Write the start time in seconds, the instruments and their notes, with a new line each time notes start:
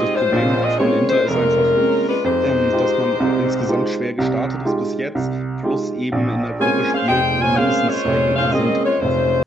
Already playing: upright piano G#3 D#4 F4 G4, saxophone section C4 G4 G#4 D#5
0.15 saxophone section G#3 C#4 F4 C5
0.32 upright piano A#1 A#2
0.63 saxophone section C4 F4 G#4 D#5
0.78 saxophone section G#3 C4 F4 C#5, upright piano G#3 A#3 C4 C#4
1.09 saxophone section G#3 C#4 F4 C5
1.27 upright piano F1 F2, saxophone section G#3 C#4 F4 A#4
1.76 upright piano G#3 A#3 C4 C#4
2.08 saxophone section G#3 D4 F4 B4
2.24 upright piano F2, saxophone section G#3 D#4 G4 C5
2.72 upright piano G#3 D#4 F4 G4
3.20 upright piano C2 C3
3.68 upright piano G#3 D#4 F4 G4
4.18 upright piano C2 C3
4.65 upright piano G#3 D#4 F4 G4
5.15 upright piano C2
5.63 upright piano G#3 D#4 F4 G4
6.12 upright piano A#1
6.60 upright piano G#3 A#3 C4 C#4, saxophone section F4 C5 C#5 G#5
6.94 saxophone section C#4 G#4 C5 F5
7.07 upright piano F1, saxophone section D#4 G#4 C5 G5
7.40 saxophone section F4 C5 C#5 G#5
7.56 upright piano G#3 A#3 C4 C#4, saxophone section C#4 G#4 C5 F5
7.88 saxophone section G#3 F4 C5 C#5
8.05 upright piano F1
8.36 saxophone section C#4 G#4 C5 F5
8.51 upright piano G#3 A#3 C4 C#4, saxophone section C4 F4 G#4 D#5
8.85 saxophone section G#3 C4 F4 C#5
9.00 upright piano F1, saxophone section G#3 C#4 F4 C5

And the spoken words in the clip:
Das Problem von Inter ist einfach, ähm, dass man insgesamt schwer gestartet ist bis jetzt, plus eben in einer Gruppe spielt, wo mindestens zwei Gegner sind, auf